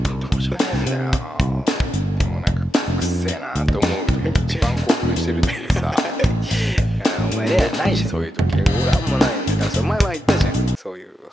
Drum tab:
CC |----------------|----------------|----------------|----------------|
HH |x-x-x-x-x-x-x-x-|x-x-x-x-x-x-x-x-|x-x-x-x-x-x-x-x-|x-x-x-x---------|
SD |----o-------o---|----o-------o---|--ooo-------o---|----o--ooo------|
T1 |----------------|----------------|----------------|----------o-----|
FT |----------------|----------------|----------------|--------------oo|
BD |o-o-----o-o--o--|o-o--------o--o-|o-o-----o-o---o-|--o-----o-------|

CC |x---------------|
HH |-xxx--xxx-xx--xx|
SD |----o--o----o---|
T1 |----------------|
FT |----------------|
BD |o-o-------o--o--|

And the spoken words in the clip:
どうしようもねえんだよ。もうなんかくっせえなと思う時に一番興奮してるっていうさ。うんお前ねないそういう時。俺あんまないんだよだからそれ前々言ったじゃん。そういう